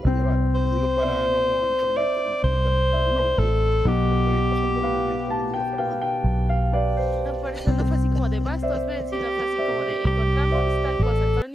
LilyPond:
<<
  \new Staff \with { instrumentName = "Grand piano" } { \time 4/4 \key c \major \tempo 4 = 63 << { r1 | r4. a''16 g''16 g''16 g''8 f''16 d''16 c''8. | r1 | } \\ { c'4 <c'' d'' e''>4 <c'' d'' e''>4 <c'' d'' e''>4 | b,4 <g' b' f''>4 <g' b' f''>4 <g' b' f''>4 | c'4 <c'' d'' e''>4 <c'' d'' e''>4 <c'' d'' e''>4 | } >> }
  \new Staff \with { instrumentName = "Alto saxophone" } { \time 4/4 \key c \major r8 c''4. d''8 c''4 a'8 | g'2 r2 | r4. g'4 g'4 a'8 | }
  \new Staff \with { instrumentName = "Fingered electric bass" } { \clef bass \time 4/4 \key c \major c,2~ c,8 c,4 a,,8 | b,,2~ b,,8 b,,4. | c,2~ c,8 c,4 a,,8 | }
>>